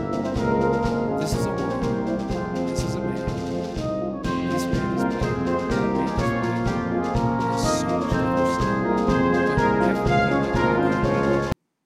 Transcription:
Already playing: tuba G1, trombone section E3 A#3, euphonium E4, woodwind section A#4 E5, trumpet section E5
0.11 french horn section A#3 C4 E4, snare
0.23 euphonium C4, trumpet section C5, snare
0.35 tuba C#2, trombone section F3 G#3, euphonium A#3, woodwind section G#4 F5, trumpet section A#4, concert bass drum, snare, crash
0.60 french horn section G#3 C#4 F4, snare
0.72 snare
0.84 tuba G#1, concert bass drum, snare
1.07 french horn section G#3 C#4 F4, euphonium G#3, trumpet section G#4
1.20 snare
1.32 tuba A#1, trombone section G3 C#4, euphonium A#3, woodwind section G4 C#5, trumpet section A#4, concert bass drum, snare
1.57 french horn section G3 C#4 G4, snare
1.69 euphonium C4, trumpet section C5, snare
1.81 tuba C2, euphonium A#3, trombone section C4, trumpet section A#4, woodwind section C5, concert bass drum, snare
2.06 french horn section G3 C4 E4, snare
2.18 euphonium G3, trumpet section G4, snare
2.30 tuba F2, euphonium F3, trombone section G#3 C4, trumpet section F4, woodwind section G#4 C5, concert bass drum, snare
2.54 french horn section G#3 C4 F4, snare
2.66 snare
2.78 tuba C2, concert bass drum, snare
3.02 french horn section G#3 C4 F4
3.15 snare
3.27 tuba F2, concert bass drum, snare
3.51 french horn section G#3 C4 F4
3.75 tuba C2, euphonium D#4, trumpet section D#5, concert bass drum, snare
4.00 french horn section G#3 C4 F4
4.12 euphonium C#4, trumpet section C#5
4.23 tuba F2, trombone section G#3 C4, euphonium C4, trumpet section C5, concert bass drum, snare, crash
4.48 french horn section G#3 C4 F4, snare
4.60 snare
4.73 tuba C2, woodwind section F4, concert bass drum, snare
4.97 french horn section G#3 C4 F4, euphonium A#3, trumpet section A#4
5.09 snare
5.20 tuba F2, euphonium C4, woodwind section G#4, trumpet section C5, concert bass drum, snare
5.45 french horn section G#3 C4 F4, euphonium C4, trumpet section C5, snare
5.58 snare
5.68 tuba C2, euphonium A#3, woodwind section G4, trumpet section A#4, concert bass drum, snare
5.93 french horn section G#3 C4 F4, snare
6.05 euphonium G#3, trumpet section G#4, snare
6.17 tuba A#2, trombone section F3 A#3, euphonium C#4, woodwind section F4, trumpet section C#5, concert bass drum, snare
6.41 french horn section F3 A#3 F4, euphonium A#3, trumpet section A#4, snare
6.55 snare
6.66 tuba F2, euphonium G3, trumpet section G4, concert bass drum, snare
6.90 french horn section F3 A#3 F4, euphonium G#3, trumpet section G#4
7.03 snare
7.14 tuba A#2, euphonium A#3, woodwind section C#4, trumpet section A#4, concert bass drum, snare
7.38 french horn section F3 A#3 F4, snare
7.51 snare
7.62 tuba F2, woodwind section A#3, euphonium D#4, trumpet section D#5, concert bass drum, snare
7.86 french horn section F3 A#3 F4, snare
7.99 euphonium C#4, trumpet section C#5, snare
8.11 tuba F2, trombone section F3, euphonium C4, woodwind section C4, trumpet section C5, concert bass drum, snare, crash
8.35 french horn section G#3 C4 F4, snare
8.48 snare
8.59 tuba C2, woodwind section G#4, concert bass drum, snare
8.82 french horn section G#3 C4 F4, euphonium A#3, trumpet section A#4
8.96 snare
9.07 tuba F2, trombone section G#3, euphonium C4, trumpet section C5, concert bass drum, snare
9.32 french horn section G#3 C4 F4, euphonium C4, trumpet section C5, snare
9.45 snare
9.56 tuba C2, euphonium A#3, trumpet section A#4, concert bass drum, snare
9.80 french horn section G#3 C4 F4, snare
9.94 euphonium G#3, trumpet section G#4, snare
10.05 tuba C#2, trombone section F3 G#3, euphonium F4, trumpet section F5, concert bass drum, snare
10.29 french horn section G#3 C#4 F4, euphonium C#4, trumpet section C#5, snare
10.42 snare
10.54 tuba G#1, euphonium A#3, woodwind section F4, trumpet section A#4, concert bass drum, snare
10.78 french horn section G#3 C#4 F4, euphonium C4, trumpet section C5
10.91 snare
11.02 tuba C#2, euphonium C#4, trumpet section C#5, concert bass drum, snare
11.27 french horn section G#3 C#4 F4

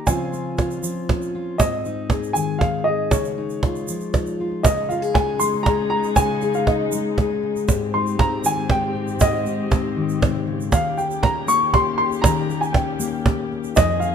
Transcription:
0.06 steel-string acoustic guitar C#3 F3 C4 C#4 F4, upright piano G#5, cajon bass, cajon slap, shaker
0.33 steel-string acoustic guitar C#4, cajon slap, shaker
0.58 steel-string acoustic guitar F4, cajon bass, cajon slap, shaker
0.71 shaker
0.82 steel-string acoustic guitar F3, shaker
1.09 steel-string acoustic guitar C#4, cajon bass, cajon slap
1.22 shaker
1.35 steel-string acoustic guitar F4
1.58 steel-string acoustic guitar G#2 C4, upright piano D#5, cajon bass, cajon slap, shaker
1.85 steel-string acoustic guitar D#4, cajon slap, shaker
2.10 steel-string acoustic guitar G#4, cajon bass, cajon slap, shaker
2.23 shaker
2.33 steel-string acoustic guitar D#3, upright piano G#5, cajon slap, shaker
2.59 steel-string acoustic guitar D#4, upright piano F5, cajon bass, cajon slap
2.84 steel-string acoustic guitar G#4, upright piano D#5
3.11 steel-string acoustic guitar C#3 G#3, upright piano C#5, cajon bass, cajon slap, shaker
3.25 shaker
3.38 steel-string acoustic guitar D#4, cajon slap
3.50 shaker
3.63 steel-string acoustic guitar F4, cajon bass, cajon slap
3.75 cajon slap, shaker
3.88 steel-string acoustic guitar F3, cajon slap, shaker
4.01 shaker
4.14 steel-string acoustic guitar D#4, cajon bass, cajon slap, shaker
4.26 cajon slap, shaker
4.40 steel-string acoustic guitar F4
4.52 cajon slap
4.63 steel-string acoustic guitar C#3, string section C#3 G#3 D#4, upright piano D#5, cajon bass, cajon slap, shaker
4.78 cajon slap
4.89 steel-string acoustic guitar F4, upright piano F5, cajon slap, shaker
5.02 steel-string acoustic guitar G#4, shaker
5.14 steel-string acoustic guitar D#4, upright piano G#5, cajon bass, cajon slap
5.40 steel-string acoustic guitar G#3, upright piano C6, shaker
5.54 cajon slap
5.63 steel-string acoustic guitar G#4, upright piano A#5, cajon bass, cajon slap
5.79 cajon slap
5.90 upright piano A#5, cajon slap
6.04 cajon slap, shaker
6.16 steel-string acoustic guitar C#3, upright piano G#5, cajon bass, cajon slap, shaker
6.29 cajon slap
6.41 steel-string acoustic guitar G#4, cajon slap, shaker
6.54 upright piano F5, shaker
6.67 steel-string acoustic guitar D#4, upright piano D#5, cajon bass, cajon slap
6.92 steel-string acoustic guitar G#3, shaker
7.18 steel-string acoustic guitar G#4, cajon bass, cajon slap
7.30 cajon slap
7.43 cajon slap
7.56 cajon slap, shaker
7.68 steel-string acoustic guitar G#2, string section G#2 C4 G4, cajon bass, cajon slap, shaker
7.81 cajon slap
7.94 steel-string acoustic guitar D#4, upright piano C6, cajon slap
8.07 shaker
8.19 steel-string acoustic guitar C4, upright piano A#5, cajon bass, cajon slap
8.44 steel-string acoustic guitar D#3, upright piano G#5, shaker
8.57 cajon slap
8.70 steel-string acoustic guitar D#4, upright piano G5, cajon bass, cajon slap
8.83 cajon slap
8.95 cajon slap
9.08 cajon slap, shaker
9.20 steel-string acoustic guitar G#2, upright piano D#5, cajon bass, cajon slap, shaker
9.34 cajon slap
9.46 steel-string acoustic guitar D#4, cajon slap, shaker
9.71 steel-string acoustic guitar C4, cajon bass, cajon slap, shaker
9.84 cajon slap
9.96 steel-string acoustic guitar D#3
10.09 cajon slap, shaker
10.21 steel-string acoustic guitar C3, cajon bass, cajon slap, shaker
10.35 cajon slap
10.47 steel-string acoustic guitar C#3, cajon slap
10.61 shaker
10.72 string section D#2 C#3 G4, steel-string acoustic guitar D#3, upright piano F5, cajon bass, cajon slap, shaker
10.85 cajon slap
10.98 steel-string acoustic guitar G4, upright piano G5, cajon slap, shaker
11.11 shaker
11.23 steel-string acoustic guitar C#4, upright piano A#5, cajon bass, cajon slap
11.47 steel-string acoustic guitar A#3, upright piano C#6, shaker
11.61 cajon slap
11.74 steel-string acoustic guitar G4, upright piano C6, cajon bass, cajon slap
11.86 cajon slap
11.98 upright piano C6, cajon slap
12.12 cajon slap, shaker
12.22 steel-string acoustic guitar D#3, upright piano A#5, cajon bass, cajon slap, shaker
12.36 cajon slap
12.49 steel-string acoustic guitar G4, cajon slap, shaker
12.61 upright piano G#5, shaker
12.73 steel-string acoustic guitar C#4, upright piano G5, cajon bass, cajon slap
12.99 steel-string acoustic guitar A#3, shaker
13.13 cajon slap
13.26 steel-string acoustic guitar G4, cajon bass, cajon slap
13.39 cajon slap
13.52 cajon slap
13.64 cajon slap, shaker
13.75 steel-string acoustic guitar F2, string section F2 D#3 G#4, upright piano D#5, cajon bass, cajon slap, shaker
13.90 cajon slap
14.00 steel-string acoustic guitar D#4, upright piano F5, cajon slap, shaker

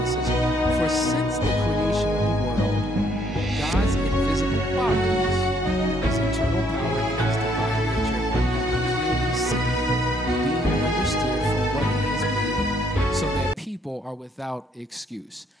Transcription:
Already playing: detuned saw bass B1, analog synth bass B2, trombone section D#3 B3, ambient pad B3 D#4 B4 D#5, french horn section F#4, viola section F#4, violin section F#5, grand piano D#6
0.26 double bass section B1, cello section B2, analog synth bass B2, viola section D#4, french horn section D#4, violin section B4 D#5
0.64 double bass section B1, cello section B2, analog synth bass B3, violin section B4 C#5, taiko low-mid
1.03 double bass section B1, cello section B2, analog synth bass B2, violin section B4 D#5
1.41 detuned saw bass G#1, double bass section G#1, cello section G#2, analog synth bass G#2, viola section G#3, french horn section G#3, violin section B4 D#5 G#5, taiko, reverse cymbal
1.81 analog synth bass G#2
2.19 double bass section G#1, cello section G#2, analog synth bass G#2, violin section B4 D#5
2.56 double bass section G#1, cello section G#2, analog synth bass G#2, violin section B4 D#5, taiko high
2.95 double bass section G#1, cello section G#2, analog synth bass G#3, violin section B4 C#5, taiko high
3.35 double bass section G#1, cello section G#2, analog synth bass G#2, violin section B4 D#5, taiko low
3.72 detuned saw bass F#1, double bass section F#1, analog synth bass F#2, trombone section C#3 F#3, french horn section F#3 C#4, viola section A3 F#4, cello section C#4, ambient pad C#4 F#4 C#5, violin section C#5, taiko, impact
4.12 analog synth bass F#2, grand piano C#6, taiko low
4.50 double bass section F#1, analog synth bass F#2, viola section A3
4.88 double bass section F#1, analog synth bass F#2, viola section A3, cello section F#4, violin section F#5, taiko rim
5.27 double bass section F#1, analog synth bass F#2, viola section G#3
5.65 analog synth bass F#3, cello section D#4, violin section D#5, taiko low
6.03 detuned saw bass A1, double bass section A1, analog synth bass A2, trombone section E3, viola section C#4 E4, cello section E4, ambient pad E4, violin section E5, taiko
6.43 analog synth bass A2, taiko low
6.81 double bass section A1, analog synth bass A2, viola section C#4, cello section G#4, violin section G#5
7.19 double bass section A1, analog synth bass A2, viola section C#4, cello section A4, grand piano F#5 F#6, violin section A5
7.58 double bass section A1, analog synth bass A2, viola section B3
7.97 analog synth bass A3, taiko low
8.34 detuned saw bass B1, double bass section B1, trombone section B2 D#3, analog synth bass B2, viola section B3 D#4, ambient pad B3 D#4 B4 D#5, french horn section B3 D#4, cello section F#4, violin section F#5, taiko
8.73 analog synth bass B2, grand piano F#5 F#6, taiko low
9.12 double bass section B1, analog synth bass B2, viola section B3
9.50 double bass section B1, analog synth bass B2, viola section B3, cello section B4, violin section B5
9.89 double bass section B1, analog synth bass B2, viola section A3
10.27 analog synth bass B3, cello section F#4, violin section F#5, taiko low
10.64 detuned saw bass G#1, double bass section G#1, analog synth bass G#2, viola section B3, french horn section B3, cello section G#4, ambient pad B4, violin section G#5, taiko
11.03 analog synth bass G#2, taiko low
11.42 double bass section G#1, analog synth bass G#2, viola section B3, cello section A4, violin section A5
11.80 double bass section G#1, analog synth bass G#2, viola section B3, cello section B4, violin section B5
12.19 double bass section G#1, analog synth bass G#2, viola section A4, grand piano G#6
12.58 analog synth bass G#3, taiko low
12.96 detuned saw bass F#1, double bass section F#1, analog synth bass F#2, trombone section C#3 F#3, french horn section A3 C#4, ambient pad C#4 F#4 A4 C#5, viola section C#4 F#4, cello section A4, grand piano C#5 C#6, violin section A5, taiko
13.35 analog synth bass F#2, taiko low

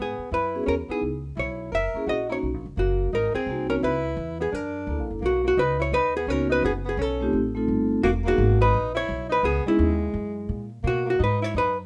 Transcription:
Already playing: upright bass G#2
0.00 alto saxophone B3, hollow-body jazz guitar G#4
0.18 muted upright bass stroke
0.31 upright bass F#2, alto saxophone E4, hollow-body jazz guitar B4
0.55 vibraphone B3 C#4 F#4 G#4
0.66 upright bass E2, alto saxophone C#4, hollow-body jazz guitar A#4
0.89 vibraphone B3 D#4 E4 G#4, alto saxophone B3, hollow-body jazz guitar G#4, muted upright bass stroke
1.01 upright bass C#2
1.36 upright bass B1, alto saxophone E4, hollow-body jazz guitar C#5
1.72 upright bass F#1, alto saxophone A#4, hollow-body jazz guitar E5
1.94 vibraphone A#3 C#4 E4 G#4, muted upright bass stroke
2.06 upright bass A#1, alto saxophone F#4, hollow-body jazz guitar D#5
2.29 vibraphone A#3 C#4 D#4 F#4, alto saxophone E4, hollow-body jazz guitar C#5
2.43 upright bass B1
2.54 upright bass A#1
2.66 upright bass F#1
2.77 upright bass F#1, alto saxophone A#3, hollow-body jazz guitar F#4
3.13 upright bass G#1, alto saxophone D#4, hollow-body jazz guitar A#4
3.34 alto saxophone C4, hollow-body jazz guitar G#4, muted upright bass stroke
3.46 upright bass C2, vibraphone A#3 C4 D#4 F#4
3.70 alto saxophone C#4, hollow-body jazz guitar A#4
3.82 upright bass C#2, alto saxophone E4, hollow-body jazz guitar B4
4.17 upright bass E2
4.40 alto saxophone B3, hollow-body jazz guitar G#4
4.52 upright bass F#2, alto saxophone D4, hollow-body jazz guitar A#4
4.87 upright bass D2, vibraphone A#3 D4 E4 A4
4.99 upright bass A#1
5.11 upright bass F#1
5.21 upright bass B1, alto saxophone A#3
5.26 hollow-body jazz guitar F#4
5.43 alto saxophone A#3
5.48 hollow-body jazz guitar F#4
5.57 upright bass C#2, alto saxophone D#4, hollow-body jazz guitar B4
5.79 alto saxophone E4, hollow-body jazz guitar C#5
5.92 upright bass D#2, alto saxophone D#4, hollow-body jazz guitar B4
6.16 alto saxophone B3, hollow-body jazz guitar G#4
6.27 upright bass C#2, vibraphone A#3 B3 C#4 D#4 F#4, alto saxophone C#4, hollow-body jazz guitar A#4
6.49 alto saxophone D#4, hollow-body jazz guitar B4
6.63 upright bass F#1, alto saxophone B3, hollow-body jazz guitar G#4
6.85 alto saxophone B3, hollow-body jazz guitar G#4
6.97 upright bass B1, alto saxophone C#4
7.02 hollow-body jazz guitar A4
7.20 vibraphone A3 C4 D#4 F4 G4
7.33 upright bass A1
7.55 vibraphone A3 C4 D#4 F4 A4
7.68 upright bass G1
8.03 upright bass E1, alto saxophone A#3, hollow-body jazz guitar F#4
8.24 vibraphone A#3 B3 D#4 F#4 G#4, alto saxophone A#3, hollow-body jazz guitar F#4
8.38 upright bass G#1
8.60 alto saxophone D#4, hollow-body jazz guitar B4
8.73 upright bass A#1
8.94 alto saxophone E4, hollow-body jazz guitar C#5
9.09 upright bass B1
9.29 alto saxophone D#4, hollow-body jazz guitar B4
9.43 upright bass C#2, alto saxophone B3, hollow-body jazz guitar G#4
9.66 alto saxophone G#3, vibraphone B3 C#4 D#4 E4 G#4, hollow-body jazz guitar E4, muted upright bass stroke
9.79 upright bass D#2
10.14 upright bass F#2
10.49 upright bass A#2
10.83 upright bass B2, alto saxophone A#3
10.87 hollow-body jazz guitar F#4
11.05 alto saxophone A#3
11.10 hollow-body jazz guitar F#4
11.19 upright bass G#2, alto saxophone D#4
11.24 hollow-body jazz guitar B4
11.42 alto saxophone E4, hollow-body jazz guitar C#5
11.54 upright bass F#2, alto saxophone D#4, hollow-body jazz guitar B4

